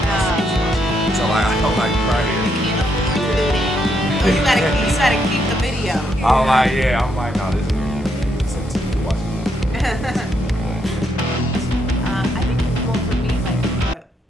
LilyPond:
<<
  \new Staff \with { instrumentName = "Overdriven electric guitar" } { \time 4/4 \key g \lydian \tempo 4 = 172 r4 fis'4 e'8 e'8 fis'8 g'8 | a'8 a'2 r4. | r4 d'4 fis'8. g'4 e'16 | d'2. r4 |
r1 | r1 | r1 | r1 |
r1 | r1 | }
  \new Staff \with { instrumentName = "Distorted electric guitar" } { \clef bass \time 4/4 \key g \lydian <a, e a>4. <a, e a>2~ <a, e a>8 | <a, e a>4. <a, e a>2~ <a, e a>8 | <g, d g>4. <g, d g>2~ <g, d g>8 | <d, a, d>4. <d, a, d>2~ <d, a, d>8 |
r1 | r1 | r1 | r1 |
<e, b, e>8 <e, b,>8 <e, b,>8 <e, b,>8 <e, b,>8 <e, b,>8 <e, b,>8 <e, b,>8 | <e, b,>8 <e, b,>8 <e, b,>8 <e, b,>8 <e, b,>8 <e, b,>8 <e, b,>8 <c g c'>8 | }
  \new Staff \with { instrumentName = "Distorted electric guitar" } { \clef bass \time 4/4 \key g \lydian <a, e a>2~ <a, e a>8 <a, e a>8 <a, e a>4 | <a, e a>2~ <a, e a>8 <a, e a>8 <a, e a>4 | <g, d g>2~ <g, d g>8 <g, d g>8 <g, d g>4 | <d, a, d>2~ <d, a, d>8 <d, a, d>8 <d, a, d>4 |
r1 | r1 | r1 | r1 |
<e, b, e>8 <e, b,>8 <e, b,>8 <e, b,>8 <e, b,>8 <e, b,>8 <e, b,>8 <e, b,>8 | <e, b,>8 <e, b,>8 <e, b,>8 <e, b,>8 <e, b,>8 <e, b,>8 <e, b,>8 <c g c'>8 | }
  \new Staff \with { instrumentName = "Picked electric bass" } { \clef bass \time 4/4 \key g \lydian a,,8 a,,8 a,,8 a,,8 g,,8 a,,8 g,,8 a,,8 | a,,4 a,,8 a,8 e,,8 a,,8 e,8 a,,8 | g,,8 g,,8 g,,8 g,,8 e,,8 g,,8 e,,8 g,,8 | d,,4 d,,8 d,8 a,,8 d,,8 a,,8 fis,,8 |
g,,4 g,,8 g,,8 d,4 g,,4 | g,,4 g,,8 g,,8 d,4 cis,4 | d,,4 d,,8 d,,8 a,,4 d,,4 | d,,4 d,,8 d,,8 a,,4 d,,8 e,,8 |
e,,4 e,,8 e,,8 b,,4 e,,4 | e,,4 e,,8 e,,8 b,,4 e,,8 c,8 | }
  \new DrumStaff \with { instrumentName = "Drums" } \drummode { \time 4/4 <cymc bd>8 bd16 bd16 <hho sn>8 bd8 <hho bd>4 <hho sn>4 | <hho bd>8 bd16 bd16 <hho sn>8 bd8 <hho bd>4 <hho sn>4 | <hho bd>8 bd16 bd16 <hho sn>8 bd8 <hho bd>4 <hho sn>4 | <hho bd>8 bd16 bd16 <hho sn>8 bd8 <hho bd>4 <hho sn>8 sn8 |
<cymc bd>4 <hho sn>8 bd8 <hho bd>4 <hho sn>8 bd8 | <hho bd>4 <hho sn>8 bd8 <hho bd>4 <hho sn>8 bd8 | <hho bd>4 <hho sn>8 bd8 <hho bd>4 <hho sn>8 bd8 | <hho bd>4 <hho sn>8 bd8 <hho bd>4 sn8 sn8 |
cymc4 <hho sn>8 bd8 <hho bd>4 <hho sn>8 bd8 | <hho bd>4 <hho sn>8 bd8 <hho bd>4 <hho sn>8 bd8 | }
>>